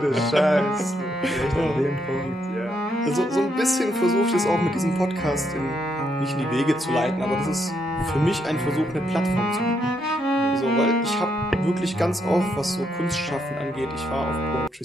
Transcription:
cello
0.10 A#2
0.33 F#3
0.55 G#3
0.78 F#3
0.99 F3
1.41 D#3
1.83 F3
2.23 F#3
2.67 G#3
2.91 A#3
3.10 B3
3.31 C#4
3.50 C4
3.93 A#3
4.33 G#3
4.74 F#3
5.17 C#2 F3
5.57 D#3
5.99 C#3
6.42 D#3
6.82 E3
7.04 F#3
7.22 G#3
7.45 F#3
7.67 E3
8.08 D#3
8.50 B2 F3
8.93 F#3
9.36 G#3
9.59 A#3
9.80 B3
10.01 D#4
10.20 C#4
10.64 A#3
11.06 G#3
11.50 F#3
11.94 G#2
12.17 F#3
12.40 G#3
12.62 F#3
12.83 F3
13.28 D3
13.75 D#2 D#3

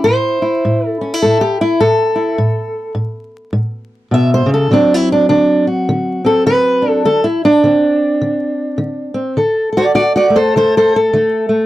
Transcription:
steel-string acoustic guitar
Already playing: E4
0.04 A2 C5
0.42 E4
0.65 A2
0.89 A4
1.01 C#4
1.14 E4
1.22 A2 A4
1.41 G4
1.61 E4
1.80 A2 A4
2.16 E4
2.38 A2
2.95 A2
3.53 A2
4.11 B2 E5
4.34 C5
4.46 C#3
4.54 A4
4.71 D3 F#3 C4 D4
4.94 E4
5.12 D4
5.29 D3 D4
5.67 F#4
5.89 D3
6.25 C4 A4
6.46 D3 B4
6.82 D4
6.90 A4
7.05 D3 A4
7.24 E4
7.45 D4
7.64 D3 C4
8.21 D3
8.78 D3
9.14 C4
9.37 D3 A4
9.73 A4
9.77 F#4 D5
9.95 D3 F#4 D5
10.16 F#4 D5
10.30 A3
10.36 A4 C5
10.56 D3 A4 C5
10.77 A4 C5
10.96 A4
11.13 D3 A3
11.49 A3

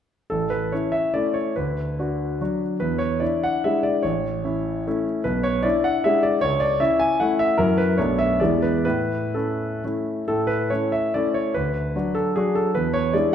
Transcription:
grand piano
0.30 A1 A4
0.50 B4
0.72 C#4 E4 C#5
0.92 E5
1.14 A3 C#4 E4 D5
1.34 C#5
1.56 D2 B4
1.99 D4 F#4
2.41 F#3 D4 F#4
2.80 E2 B4
2.98 C#5
3.20 D4 E4 D5
3.44 F#5
3.64 G#3 D4 E4 E5
3.83 D5
4.03 A1 C#5
4.45 C#4 E4
4.87 A3 C#4 E4
5.24 B1 B4
5.43 C#5
5.63 D4 E4 D5
5.84 F#5
6.04 G#3 D4 E4 E5
6.23 D5
6.41 C#2 C#5
6.60 D5
6.80 C#4 E4 E5
6.99 G#5
7.20 A3 C#4 E4 F#5
7.39 E5
7.58 F#2 F#3 C#4 E4 A#4
7.78 B4
7.98 B1 A3 B3 D4 C#5
8.19 E5
8.40 E2 G#3 B3 E4 D5
8.62 B4
8.85 A2 B4
9.34 C#4 E4 A4
9.84 A3 C#4 E4
10.28 A2 A4
10.47 B4
10.70 A3 C#4 E4 C#5
10.92 E5
11.14 A3 C#4 E4 D5
11.34 C#5
11.54 D2 B4
11.95 F#3 D4 F#4
12.15 A4
12.36 F#3 D4 F#4 G#4
12.55 A4
12.75 E2 B4
12.93 C#5
13.13 G#3 D4 E4 D5

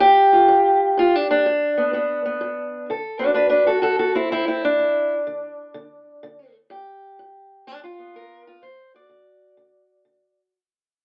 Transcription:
steel-string acoustic guitar
Already playing: F4
0.00 G2 G4
0.33 F4
0.48 G2
0.97 G2 F4
1.15 D4
1.31 D4
1.46 G2
1.78 B3
1.93 G2 B3
2.26 B3
2.41 G2
2.90 D3 A4
3.19 D4 F#4 B4
3.34 D3 D4 B4
3.49 D4 B4
3.66 F#4 A4
3.82 D3 F#4 A4
3.99 F#4 A4
4.15 C4 E4
4.31 D3 C4 E4
4.48 C4 E4
4.65 D4
4.79 D3
5.27 D3
5.74 D3
6.23 D3
6.70 G2 G4
7.19 G2
7.67 G2 D4
7.84 F4
7.99 B3
8.14 G2 A#4
8.47 F4
8.62 D3 C5
8.94 F#4 D5
9.09 D3
9.57 D3
10.05 D3

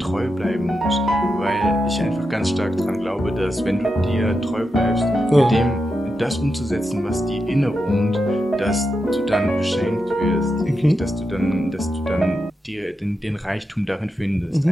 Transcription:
grand piano
0.06 F#2
0.43 F#3 G#3 A#3 F4
0.69 F#5
0.81 C#2 C#5 F5 A#5
1.08 F5 G#5 B5
1.22 F#3 G#3 A#3 F4
1.46 A#5
1.61 C#2 B4 E5 G#5
2.00 E3 B3 C#4 D#4
2.40 F#2 A#3
2.77 F#3 A#3 E4
3.18 B1
3.57 A#3 B3 D#4
3.85 F#4 A#4 D#5
3.95 F#1 A#2
4.34 A#3 B3 D#4
4.74 A#1 A#2 C#5 F#5
5.01 E5
5.12 G#3 A#3 C#4 F#5
5.40 G#5
5.51 D#2 A#4 C#5 G5
5.91 G3 C#4 D#4
6.30 D#2
6.70 F#3 C#4 D#4
6.96 F4
7.09 A#1 F#4
7.48 F#3 C#4 D#4
7.76 A#4
7.87 G#2 G#3 B4
8.15 C5
8.26 G#3 B3 F#4 C#5
8.53 D#5
8.65 C#2 F5
8.93 G#4
9.03 A#3 B3 C#4 D#4 F4 B4
9.33 D#5
9.43 F#2 A#3
9.48 C#5
9.72 B4
9.81 F#3 A#3 F4
9.86 A#4
10.10 A#4
10.21 C#2 F3
10.60 F#3 A#3 F4
11.00 A#1
11.39 G#3 A#3 C4 C#4
11.79 D#2
12.06 C#5
12.18 E3 G3 C#4 D#4 D#5

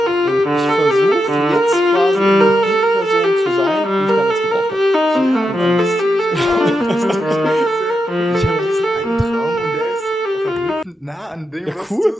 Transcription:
viola
0.06 F4
0.27 G4
0.47 D3
0.68 A4
0.90 G4
1.11 A4
1.30 D3
1.52 A#4
1.73 F4
1.95 G4
2.18 G3
2.40 A#4
2.62 A4
2.83 A#4
3.04 A4
3.23 G4
3.46 F4
3.66 D#4
3.87 G3
4.08 A#4
4.30 A4
4.51 A#4
4.72 G4
4.93 D#4
5.14 C4
5.35 A3
5.55 F3
5.79 A4
5.99 G4
6.19 A4
6.38 F4
6.60 D4
6.80 A#3
7.02 G3
7.23 D#3
7.46 A#4
7.66 A4
7.90 A#4
8.10 F3
8.34 A4
8.59 G4
8.83 A4
9.07 A#3
9.33 A#4
9.57 A4
9.80 A#4
10.02 A4
10.25 G4
10.48 F4
10.69 D#4

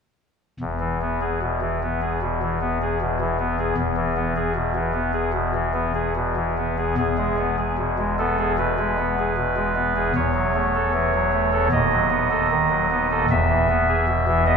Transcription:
pipe organ
0.60 E1 E2
0.80 E3
1.02 B3
1.21 G#4
1.42 B2
1.61 E3
1.83 B3
2.02 G#4
2.22 B2
2.42 E3
2.61 B3
2.82 G#4
3.01 B2
3.20 E3
3.39 B3
3.59 G#4
3.78 E1 E2
3.97 E3
4.17 B3
4.36 G#4
4.55 B2
4.75 E3
4.94 B3
5.13 G#4
5.34 B2
5.55 E3
5.74 B3
5.95 G#4
6.16 B2
6.36 E3
6.58 B3
6.78 G#4
6.98 E1 E2 G#4
7.18 G#3
7.38 B3
7.58 G#4
7.78 B2
7.98 G#3
8.19 B3 A4
8.39 G#4
8.58 B2 B4
8.79 G#3
8.98 B3
9.19 G#4
9.37 B2
9.57 G#3
9.76 B3
9.96 G#4
10.15 E1 E2 C#5
10.35 F#3
10.55 A3
10.75 A4
10.94 E3
11.14 F#3
11.33 A3
11.53 A4
11.72 D#1 D#2 D#5
11.92 F#3
12.11 B3
12.30 A4
12.51 D#3
12.70 F#3
12.91 B3
13.11 A4
13.30 E1 E2 E5
13.50 E3
13.69 B3
13.89 G#4
14.08 B2
14.28 E3
14.46 B3 D#5

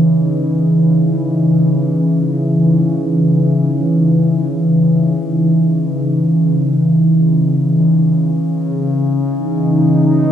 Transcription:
ambient pad
Already playing: C#3 E3 D#4 B4
7.82 C#3
8.60 E3
9.12 D#4
9.76 B4

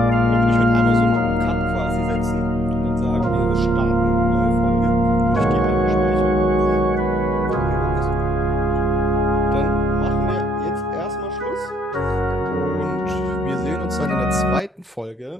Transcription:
pipe organ
Already playing: A#1 A#2 G#3 A#3 F4
0.12 F5
1.16 D#1 D#2 F#3 A#3 D#4
3.24 C#1 C#2 F3 A#3 F4
5.36 B1 B2 D#3 G#3 F#4 C#5
6.97 B4
7.53 C#1 C#2 C#3 G#3 F4 G#4
10.31 G#4
11.41 B4
11.69 G#4
11.95 F#1 F#2 F#3 F#4 A#4
12.48 F2
13.00 C#2
13.55 D#2
14.09 C#2 D#5

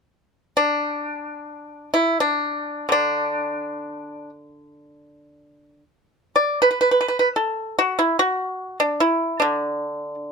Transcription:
pipa
0.57 D4
1.94 E4
2.20 D4
2.89 D3 D4
6.36 D5
6.62 B4
6.71 B4
6.81 B4
6.91 B4
7.01 B4
7.08 B4
7.19 B4
7.36 A4
7.79 F#4
7.99 E4
8.19 F#4
8.80 D4
9.00 E4
9.40 D3 D4

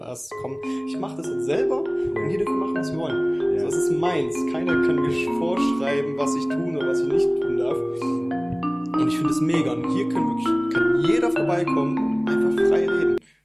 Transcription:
marimba
0.32 G#2
0.63 C4
0.94 D#3
1.24 F4
1.53 G4
1.86 F4
2.16 G#2
2.47 C4
2.76 D#3
3.10 F4
3.40 G4
3.73 F4
4.05 G#2
4.35 C4
4.67 C4 F4
4.98 G#2
5.27 A#3
5.57 A#3 C#4
5.88 G#2
6.21 C4
6.50 D#3
6.81 F4
7.10 G4
7.42 F4
7.71 A#2
8.02 C4
8.31 F3
8.63 D4
8.94 D#4
9.25 D4
9.54 A#2
9.84 C4
10.15 A#3
10.46 E4
10.75 F4
11.05 E4
11.36 D3
11.67 C4
11.97 A3
12.27 F4
12.58 G4
12.88 F4

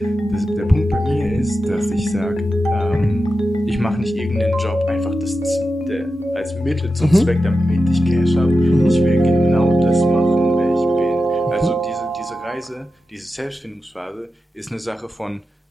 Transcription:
marimba
Already playing: F2 G#4
0.04 G#3
0.19 G3
0.34 G#3
0.48 G#4
0.63 F2
0.77 G#4
0.92 G5
1.06 G#4
1.21 G#3
1.35 A#3
1.49 G#3
1.63 G#4
1.78 G#3
1.92 G3
2.07 G#3
2.22 G#4
2.37 F2
2.52 G#4
2.65 G5
2.80 G#4
2.95 G#3
3.10 A#3
3.26 G#3
3.39 G#4
3.55 G#3
3.70 G3
3.86 G#3
4.02 G#4
4.19 F2
4.36 C#5
4.53 C6
4.70 C#5
4.88 C#4
5.06 D#4
5.23 C#4
5.42 C#5
5.62 C#4
5.81 C4
6.01 C#4
6.22 C#5
6.41 F2
6.51 F2
6.61 F2
6.71 F2 C3
6.80 F2 C3
6.89 F2 C3
6.99 F2 C3
7.03 F3
7.09 F2 C3 F3
7.19 F2 C3 F3
7.27 F2 C3 F3
7.35 F2 F3 G#3
7.41 C3
7.45 F2 F3 G#3
7.49 C3 F3
7.54 F2 G#3
7.60 C3 F3 G#3
7.67 F2 C3 F3 C4
7.73 G#3
7.77 F2 C3 F3 C4
7.82 G#3
7.86 F2 C3 F3 C4
7.91 G#3 C4
7.95 F2 C3 F3
7.99 F3 G#3 C4
8.06 F2 C3 F3 G#3 C4 F4
8.14 C3 F3 G#3 C4 F4
8.19 F2 F4
8.25 F2 C3 F3 G#3 C4
8.30 G#3 C4 F4
8.35 F2 F3 F4
8.39 C3 F3 C4 G#4
8.43 F2 G#3 F4
8.48 C3 F3 C4 G#4
8.53 F2 G#3 C4 F4
8.58 C3 F3 G#3 F4 G#4
8.64 F2 C3 F3 C4 G#4
8.70 G#3 C4 F4 G#4
8.76 F2 C3 F3 G#3 C4 F4 C5
8.81 G#4
8.86 F2 C3 F3 G#3 C4 F4 G#4 C5
8.94 F2 F3 G#3 C4 F4 G#4 C5
8.98 C3 F3 C4 C5
9.03 F2 F4 G#4
9.07 C3 F3 G#3 C4 C5
9.11 C4 F4 G#4 C5
9.16 F2 C3 G#3 G#4 F5
9.20 F3 C4 F4 C5
9.26 F2 C3 F3 G#3 F4 G#4 C5 F5
9.32 G#3 C4 F4 C5 F5
9.36 C3 F3 G#4 F5
9.40 G#3 C4 G#4 C5
9.45 C3 F3 C4 F4 F5
9.49 G#3 F4 G#4 C5 F5
9.54 F3 C4 C5
9.58 C3 F3 G#3 F4 G#4 F5 G#5
9.62 C4 C5 F5
9.67 C4 G#4 C5 G#5
9.71 F3 G#3 F4 G#4 C5 F5 G#5
9.79 F3 G#3 C4 F4 G#4 C5 F5 G#5
9.86 F3 C4 F4 G#4 C5 F5 G#5
9.91 F3 G#3 C4 F4 C5 F5 G#5
9.98 G#3 G#4 F5 G#5 C6
10.03 C4 F4 G#4 C5 F5
10.07 G#3 F4 C5 G#5 C6
10.11 C4 G#4 F5 G#5
10.16 G#3 F4 C5 F5 C6
10.20 C4 G#4 C5 G#5 C6
10.24 G#3 F4 F5 G#5
10.29 C4 F4 G#4 C5 F5 C6
10.34 C4 G#4 C5 F5 G#5 C6
10.41 F4 C5 F5 G#5 C6
10.45 C4 G#4 G#5
10.49 F4 G#4 C5 F5 C6
10.54 C4 F4 C5 F5 G#5 C6
10.59 C4 G#4 G#5
10.64 F4 G#4 C5 F5 C6
10.69 C5 F5 G#5 C6
10.73 F4 G#4 F5 G#5 C6
10.78 F4 G#4 C5 G#5
10.83 C5 F5 C6
10.88 F4 G#4 C5 F5 G#5 C6
10.95 F4 G#4 C5 F5 G#5 C6
11.02 G#4 C5 F5 G#5 C6
11.10 G#4 C5 F5 G#5 C6
11.17 G#4 C5 F5 G#5 C6
11.23 G#4 C5 F5 G#5 C6
11.30 C5 F5 G#5 C6
11.35 G#4 F5 G#5 C6
11.40 C5 F5
11.45 C5 G#5 C6
11.49 F5 G#5 C6
11.55 C5 F5 G#5 C6
11.63 C5 F5 G#5 C6
11.69 C5 F5 G#5 C6
11.76 F5 G#5 C6
11.83 F5
11.87 F5 G#5 C6
11.93 F5 G#5 C6
11.99 F5 G#5 C6
12.06 F5 G#5 C6
12.13 G#5 C6
12.20 G#5 C6
12.27 G#5 C6
12.33 G#5 C6
12.41 G#5 C6
12.48 G#5 C6

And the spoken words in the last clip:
das, der Punkt bei mir ist, dass ich sage, ähm, ich mache nicht irgendeinen Job einfach das, der, als Mittel zum Mhm. Zweck, damit ich Cash habe. Mhm. Ich will genau das machen, wer ich bin. Also diese, diese Reise, diese Selbstfindungsphase ist eine Sache von